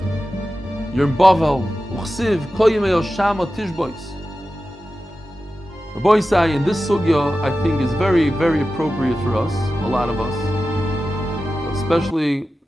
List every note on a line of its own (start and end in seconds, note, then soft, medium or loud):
0.01 0.31 G1 medium
0.01 6.30 G1 medium
0.01 0.20 G2 medium
0.01 0.10 G2 soft
0.01 0.33 A3 soft
0.01 0.33 A#3 medium
0.01 0.31 D5 soft
0.01 5.99 A#5 soft
0.32 0.40 G2 soft
0.32 0.52 G3 soft
0.32 0.63 A3 soft
0.32 0.63 A#3 soft
0.32 0.62 D5 soft
0.63 0.71 G2 soft
0.63 0.84 G2 medium
0.63 0.96 A3 soft
0.63 0.96 A#3 soft
0.63 0.95 D5 soft
0.63 4.67 A5 soft
0.96 1.04 G2 soft
0.96 1.15 G2 medium
0.96 1.27 A3 soft
0.96 1.27 A#3 soft
0.96 1.27 D5 soft
1.27 1.35 G2 soft
1.27 1.47 G2 soft
1.27 1.58 A3 soft
1.27 1.58 A#3 soft
1.27 1.57 D5 soft
1.32 6.00 F6 soft
1.58 1.66 G2 soft
1.58 1.78 G2 medium
1.58 1.90 A3 soft
1.58 1.90 A#3 soft
1.58 1.89 D5 soft
1.90 2.09 G2 soft
1.90 1.98 G2 soft
1.90 2.21 A3 soft
1.90 2.21 A#3 soft
1.90 2.20 D5 soft
2.21 2.41 G2 soft
2.21 2.30 G2 soft
2.21 2.52 A3 soft
2.21 2.53 A#3 soft
2.21 2.52 D5 soft
2.53 2.61 G2 soft
2.53 2.73 G3 soft
2.53 2.84 A3 soft
2.53 2.84 A#3 soft
2.53 2.85 D5 soft
2.85 3.04 G2 soft
2.85 2.93 G2 soft
2.85 3.17 A3 soft
2.85 3.17 A#3 soft
2.85 3.17 D5 soft
4.67 5.99 G#5 soft
5.71 6.35 C5 soft
5.71 6.30 C6 soft
6.33 12.11 G1 medium
6.33 12.11 G1 soft
6.33 12.11 G2 soft
6.33 6.53 G2 medium
6.33 12.11 A#3 soft
6.33 9.45 D4 soft
6.33 6.68 A#4 medium
6.33 12.11 G5 soft
6.33 9.45 A5 soft
6.33 6.66 A#5 soft
6.65 6.84 G3 medium
6.65 8.26 A4 medium
6.65 8.23 A5 medium
6.97 7.16 G2 medium
7.29 7.48 G2 medium
7.29 9.15 D5 soft
7.29 9.15 D6 soft
7.61 7.80 G2 medium
7.93 8.11 G2 medium
8.23 8.42 G2 soft
8.23 8.87 G4 medium
8.23 8.86 G5 soft
8.55 8.74 G2 soft
8.86 9.05 G3 soft
8.86 9.52 F4 medium
8.86 9.49 F5 soft
9.18 9.37 G2 medium
9.48 9.68 G2 medium
9.48 12.11 D#4 soft
9.48 9.80 G4 medium
9.48 9.80 G5 soft
9.48 12.11 C6 soft
9.80 10.00 G3 medium
9.80 11.39 A4 medium
9.80 11.38 A5 medium
10.13 10.32 G2 medium
10.44 10.63 G2 medium
10.76 10.95 G2 medium
11.07 11.26 G2 medium
11.37 11.57 G2 soft
11.37 12.03 G4 medium
11.37 12.02 G5 soft
11.70 11.89 G2 medium
12.01 12.11 G3 medium
12.01 12.11 C5 medium
12.01 12.11 C6 medium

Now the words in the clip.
you're in Bavel, uchsiv, kol yimei Shamo tishbois. Rabbi Isai, in this sugya, I think is very, very appropriate for us, a lot of us, especially